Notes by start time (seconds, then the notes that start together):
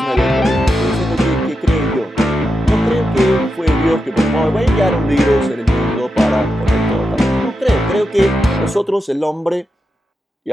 Already playing: A3 C4 E4 A4 G5 C6
0.17 C2 C3 G3 C4 G4 C5 E5 A5, kick
0.30 mid tom
0.42 A5, snare
0.55 floor tom
0.67 A1 A2 E3 A3 C4 E4 A4, kick, crash
0.92 A1 A2 E3
1.17 C2 C3 G3 C4, snare, crash
1.43 muted fingered electric bass stroke, muted overdriven electric guitar stroke
1.67 A1 A2 E3 A3, kick, crash
1.93 muted overdriven electric guitar stroke, muted fingered electric bass stroke
2.17 D2 D3 A3 D4, snare, crash
2.43 A1 A2 E3
2.67 A1 A2 E3 A3, kick, crash
2.91 A1 A2 E3
3.17 C2 C3 G3 C4, snare, crash
3.42 muted overdriven electric guitar stroke, muted fingered electric bass stroke
3.67 A1 A2 E3 A3, kick, crash
3.92 muted overdriven electric guitar stroke, muted fingered electric bass stroke
4.17 D2 D3 A3 D4, snare, crash
4.42 A1 A2 E3
4.67 A1 A2 E3 A3 C4 E4 A4, kick, crash
4.92 A1 A2 E3
5.17 C2 C3 G3 C4, snare, crash
5.42 muted overdriven electric guitar stroke, muted fingered electric bass stroke
5.67 A1 A2 E3 A3, kick, crash
5.92 muted overdriven electric guitar stroke, muted fingered electric bass stroke
6.17 D2 D3 A3 D4, snare, crash
6.42 A1 A2 E3
6.67 A1 A2 E3 A3, kick, crash
6.93 A1 A2 E3
7.18 C2 C3 G3 C4, snare, crash
7.43 muted fingered electric bass stroke, muted overdriven electric guitar stroke
7.68 A1 A2 E3 A3, kick, crash
7.93 muted fingered electric bass stroke, muted overdriven electric guitar stroke
8.18 C2 C3 G3 C4 G4 C5, snare
8.43 A1 A2 E3 A3 C4 E4 A4, kick, crash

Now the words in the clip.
no es el problema. Estoy diciendo que, creo yo. No creo que fue Dios que, bueno, voy a enviar un virus en el mundo para poner todo. Para... No, creo, creo que nosotros, el hombre, y